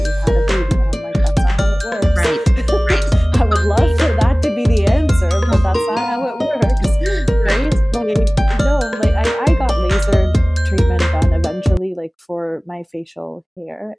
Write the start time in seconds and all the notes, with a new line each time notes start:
Already playing: G1 D5
0.05 G6, closed hi-hat
0.27 G1 A#4, kick, closed hi-hat
0.49 C5, clap, closed hi-hat
0.71 G1, kick, closed hi-hat
0.93 D5, closed hi-hat
1.15 G1, kick, closed hi-hat
1.26 closed hi-hat
1.37 G1 G5, kick, closed hi-hat
1.48 clap
1.58 G1 D5 F6, kick, closed hi-hat
1.80 G6, closed hi-hat
1.92 cross-stick
2.02 D2 D5, kick, closed hi-hat
2.24 A#4, clap, closed hi-hat
2.46 A#1 C5, kick, closed hi-hat
2.68 D5 D6, closed hi-hat
2.90 G1 F6, clap, closed hi-hat
3.02 closed hi-hat
3.12 D#2 D#5, kick, closed hi-hat
3.34 D#2 C5, kick, closed hi-hat
3.56 G6, closed hi-hat
3.77 D#2 A#4, kick, closed hi-hat
3.99 C5, clap, closed hi-hat
4.21 D#2, kick, closed hi-hat
4.43 D5, closed hi-hat
4.65 D#2, kick, closed hi-hat
4.77 closed hi-hat
4.87 D#2 D#5, kick, closed hi-hat
5.09 D#2 C5 F6, kick, closed hi-hat
5.31 D#6, closed hi-hat
5.43 cross-stick
5.53 D#2 C5, kick, open hi-hat
5.74 A#4 C6
5.97 F5 A#5
6.40 D#5
6.62 G1 G5, kick, closed hi-hat
6.70 closed hi-hat
6.77 closed hi-hat
6.84 G1 D5, kick, closed hi-hat
7.06 G6, closed hi-hat
7.28 G1 A#4, kick, closed hi-hat
7.50 C5, clap, closed hi-hat
7.72 G1, kick, closed hi-hat
7.93 D5, closed hi-hat
8.16 G1, kick, closed hi-hat
8.27 closed hi-hat
8.37 G1 G5, kick, closed hi-hat
8.49 clap
8.59 G1 D5 F6, kick, closed hi-hat
8.81 G6, closed hi-hat
8.93 cross-stick
9.03 D2 D5, kick, closed hi-hat
9.25 A#4, clap, closed hi-hat
9.46 A#1 C5, kick, closed hi-hat
9.69 D5 D6, closed hi-hat
9.91 G1 F6, clap, closed hi-hat
10.02 closed hi-hat
10.12 D#2 D#5, kick, closed hi-hat
10.34 D#2 C5, kick, closed hi-hat
10.56 G6, closed hi-hat
10.78 D#2 A#4, kick, closed hi-hat
11.00 C5, clap, closed hi-hat
11.22 D#2, kick, closed hi-hat
11.44 D5, closed hi-hat
11.66 D#2, kick, closed hi-hat